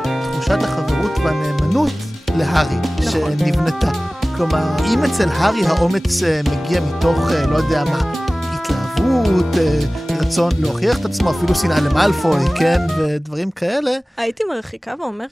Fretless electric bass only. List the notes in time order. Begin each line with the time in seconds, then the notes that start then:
0.04 C3
0.47 C3
0.89 C2
1.16 C2
1.44 muted fretless electric bass stroke
1.59 G2
2.01 A2
2.28 F2
2.71 F2
2.98 D#2
3.40 F3
3.82 F2
4.11 muted fretless electric bass stroke
4.22 C2
4.39 muted fretless electric bass stroke
4.51 F2
4.94 F2
5.21 D#2
5.63 F3
6.05 F2
6.34 muted fretless electric bass stroke
6.46 E2
6.61 muted fretless electric bass stroke
6.74 E2
7.16 E2
7.44 A#1
7.86 E3
8.28 E2
8.56 muted fretless electric bass stroke
8.69 G2
8.84 muted fretless electric bass stroke
8.97 E2
9.40 E2
9.67 A#1
10.09 E3
10.51 E2
10.64 A#2
10.92 G2
11.20 F2
11.62 F2
11.91 D#2
12.32 F3
12.75 F2
13.03 muted fretless electric bass stroke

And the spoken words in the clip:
תחושת החברות והנאמנות להארי, נכון. שנבנתה. כלומר, אם אצל הארי האומץ אה, מגיע מתוך, אה, לא יודע מה, התלהבות, אה, רצון להוכיח את עצמו, אפילו שנאה למאלפוי, כן, ודברים כאלה, הייתי מרחיקה ואומרת,